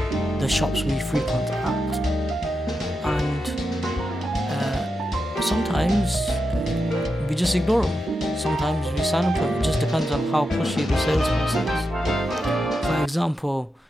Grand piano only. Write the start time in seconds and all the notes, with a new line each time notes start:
0.11 G3 A3 D#4
0.74 G3 A3 D#4
1.14 C5
1.27 D#5
1.52 G5
1.66 G3 A3 D#4 A5
1.92 F5
2.06 D5
2.30 F5
2.44 D#5
3.45 A#3 C4 F#4
3.84 C6
3.99 A#5
4.24 G#5
4.32 F5
4.38 F#5
4.61 E5
4.74 F5
4.99 A5
5.13 C6
5.37 F3 A3 A#3 A#5
5.52 A5
5.76 G5
5.91 F5
6.14 D#5
6.29 E5
6.53 E3 A#3 D4
6.93 C5
8.07 G3 A3 D#4
8.47 A#5
8.61 A5
8.85 C5
8.99 D#5
9.23 G5
9.37 A3 A#3 F4 F5
9.62 D#5
9.76 D5
10.01 A#4
10.14 A#3 D4 E4
11.54 G3 C4 D#4 F4 A4
12.07 G3 C4 D#4 F4 C5
12.45 A#3 C4 D4 F4 G#4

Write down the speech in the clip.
the shops we frequent at. And uh, sometimes uh, we just ignore them. Sometimes we sign up to them. It just depends on how pushy the salesperson is. For example,